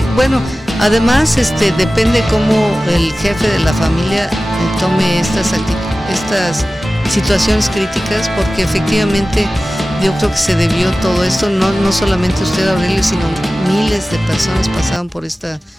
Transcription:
Already playing: A4 C5 E5
0.00 A1 A2, kick, shaker
0.22 C2 C3, kick, open hi-hat, shaker
0.46 muted fingered electric bass stroke, muted distorted electric guitar stroke, shaker
0.68 A1 A2, snare, open hi-hat, shaker
0.92 shaker
1.14 A1 A2, kick, open hi-hat, shaker
1.37 D#2 D#3 D5, kick, shaker
1.59 E5, snare, open hi-hat, shaker
1.82 A1 A2
2.04 A1 A2 A4 C5, kick, crash, shaker
2.09 E5
2.27 D2 D3 D5, kick, shaker
2.51 C5, snare, open hi-hat, shaker
2.74 A4, shaker
2.95 C5, muted distorted electric guitar stroke, muted fingered electric bass stroke, kick, open hi-hat, shaker
3.18 A1 A2 A4, shaker
3.39 C2 C3, snare, open hi-hat, shaker
3.62 A1 A2, kick, shaker
3.84 C2 C3, kick, open hi-hat, shaker
4.08 G5, muted distorted electric guitar stroke, muted fingered electric bass stroke, shaker
4.30 A1 A2 A5, snare, open hi-hat, shaker
4.41 shaker
4.53 C6, shaker
4.66 snare
4.76 D2 D3 A5, snare, shaker
4.88 shaker
4.99 snare, shaker
5.13 shaker
5.22 A1 A2, snare, shaker
5.34 snare, shaker
5.45 snare, shaker
5.57 snare
5.65 A1 A2 A4 C5, kick, ride
5.70 E5, shaker
5.91 D2 D3 G5, kick, ride, shaker
6.14 E5, snare, ride, shaker
6.37 G5, ride, shaker
6.47 shaker
6.59 D5, muted distorted electric guitar stroke, muted fingered electric bass stroke, kick, ride, shaker
6.82 A1 A2 C5, ride, shaker
6.95 shaker
7.04 C2 C3 A4, snare, ride, shaker
7.17 shaker
7.26 A1 A2 C5, kick, ride, shaker
7.39 shaker
7.49 C2 C3 G4, kick, ride, shaker
7.72 E4, muted distorted electric guitar stroke, muted fingered electric bass stroke, ride, shaker
7.96 A1 A2 E4, snare, ride, shaker
8.18 ride, shaker
8.29 shaker
8.41 A1 A2, kick, ride, shaker
8.63 D#2 D#3, kick, ride, shaker
8.74 shaker
8.87 snare, ride, shaker
8.98 shaker
9.09 A1 A2 G5, ride, shaker
9.22 shaker
9.29 A1 A2 A4 C5 D5, kick, crash, shaker
9.55 D2 D3 E5, kick, ride, shaker
9.78 snare, ride, shaker
10.00 ride, shaker
10.04 G5
10.11 shaker
10.23 muted fingered electric bass stroke, muted distorted electric guitar stroke, kick, ride, shaker
10.27 E5
10.47 A1 A2, ride, shaker
10.58 shaker
10.69 C2 C3, snare, ride, shaker
10.81 shaker
10.92 A1 A2, kick, ride, shaker
11.04 shaker
11.15 C2 C3, kick, ride, shaker
11.26 shaker
11.37 muted distorted electric guitar stroke, muted fingered electric bass stroke, ride, shaker
11.50 shaker
11.61 A1 A2, snare, ride, shaker
11.74 shaker
11.85 ride, shaker
11.96 shaker
12.07 A1 A2, kick, ride, shaker
12.20 shaker
12.29 D#2 D#3, kick, ride, shaker
12.41 shaker
12.53 snare, ride, shaker
12.65 shaker
12.75 A1 A2 G5, snare, shaker
12.88 snare
12.96 A1 A2 A4 C5 E5, kick, crash, shaker
13.20 D2 D3 G5, kick, ride
13.43 E5, snare, ride, shaker
13.64 G5, ride, shaker
13.77 shaker
13.87 D5, muted distorted electric guitar stroke, muted fingered electric bass stroke, kick, ride, shaker
14.10 A1 A2 C5, ride, shaker
14.21 shaker
14.31 C2 C3 A4, snare, ride, shaker
14.45 shaker
14.55 A1 A2 C5, kick, ride, shaker
14.67 shaker
14.75 C2 C3 G4, kick, shaker
14.80 ride

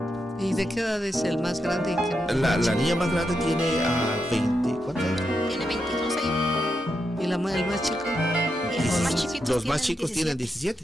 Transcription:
Already playing: A#2 G3 D4
0.51 A#2 G3 D4
1.13 C3 A#3 D#4
1.65 F4 C5 D5 F5
1.78 F3 A3 D#4
1.98 G#4 G#5
2.12 F4 C5 D5 F5
2.42 A#1 G3 D4 F4 A#4
2.65 A#3 F4 G4 C5
2.74 A#3 D4 G4
2.96 G3 D4 F4 A#4
3.06 F1
3.28 A#3 F4 G4 D5
3.37 A#3 D4 G4
3.59 D4 G#4 B4 E5
3.69 E2
4.00 G#3 D4 E4 F#4
4.31 B1 B2
4.63 G#3 D4 E4 F#4
4.96 F#2 F#3 C#4 D#4 A#4
5.14 A#3 D#4 F#4 C5
5.28 A#3 D#4 F#4
5.48 F#3 C#4 D#4 A#4
5.59 C#2
5.78 A#3 D#4 F#4 C#5
5.91 A#3 D#4 F#4
6.10 C#4 G4 A#4 D#5
6.23 D#2
6.54 A3 C#4 D#4 G4
6.86 A#1
7.17 A3 C#4 D#4 G4
7.50 D2 A3 D4 F4 C5
7.72 C4 F4 A4 D5
7.83 C4 D4 F4
8.04 D4 A4 C5 F5
8.15 A1 D#4 A4 C5 G5
8.34 D4 A4 C5 F5
8.46 C4 D4 F4 A4 D5
8.67 A3 D#4 G4 C5
8.77 F2
9.10 G3 A3 D4 D#4 F4
9.41 C2

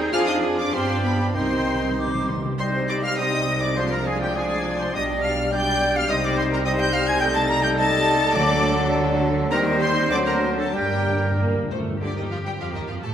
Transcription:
Already playing: D#2 G3 D#4 G#4 C5 G5
0.00 C4 D#4
0.13 F2 F3 D4 F4 G#4 D5 F5 G#5 F6
0.26 D4 D#4 F4 D#5 D#6
0.43 F4 G#4
0.57 D4 F4 D5 D6
0.72 G2 F3 B3 C4 D4 F4 G4 C5 D5 G5 C6
0.88 D4 G4
1.02 B3 F4 B4 B5
1.20 D4 G4
1.34 C2 C3 D#3 G3 C4 D#4 C5 G5 C6
1.43 C3
1.51 C3 C4 G4
1.59 C3
1.67 C3 G3 D#4
1.75 C3
1.83 C3 C4 G4
1.91 C3
1.98 C3 G3 D#4 D6
2.07 C3
2.14 C3 C4 G4
2.23 C3
2.28 C3 G3 D#4 C6
2.37 C3
2.44 C3 C4 G4
2.58 C2 C3 G3 C4 D#4 G4 C5 D#5 C6
2.87 D5 D6
3.03 F5 F6
3.17 G3 D#4 C5 D#5 D#6
3.61 D5 D6
3.76 F3 G#3 D4 F4 C5 D5 C6
3.90 A#4 A#5
4.06 G#4 G#5
4.20 G4 G5
4.35 F3 D4 G#4 D5 G#5
4.79 C5 C6
4.93 B1 B2 G3 D4 G4 D5 D#5 D#6
5.24 F5 F6
5.52 G3 D4 D5 G5 G6
5.95 F5 F6
6.09 C2 C3 G3 C4 D#4 C5 D#5 D#6
6.23 D5 D6
6.37 C5 C6
6.52 A#4 A#5
6.65 G3 D#4 C5 D#5 D#6
6.79 G5 G6
6.93 F5 F6
7.07 G#5 G#6
7.20 G3 A3 D#4 A4 D#5 G5 G6
7.35 A5 A6
7.48 A#5 A#6
7.62 G5 G6
7.77 G3 D#5 A5 A6
8.35 D2 D3 F#3 D4 D5 D6
9.50 D#2 D#3 G3 C4 D#4 G4 A#4 C5 D#5 A#5
9.80 C5 C6
10.10 D2 D3 F#3 A3 D4 F#4 C5 D5 D6
10.26 A#4 A#5
10.58 A4 A5
10.73 G1 G2 G3 A#3 G4 A#4 G5
10.82 G2
10.90 G2
10.98 G2
11.06 G2
11.14 G2
11.23 G2
11.31 G2
11.38 G2 A#3
11.47 G2
11.55 G2
11.63 G2
11.70 G2 A3 C5
11.80 G2
11.88 G2
12.01 D2 D3 D4 G4 D5
12.15 D#2 D#3 D#4 D#5
12.30 F2 F3 F4 F5
12.45 G2 G3 G4 G5
12.60 F2 F3 F4 F5
12.75 D#2 D#3 D#4 D#5
12.88 F2 F3 F4 F5
13.03 A2 A3 A4 A5

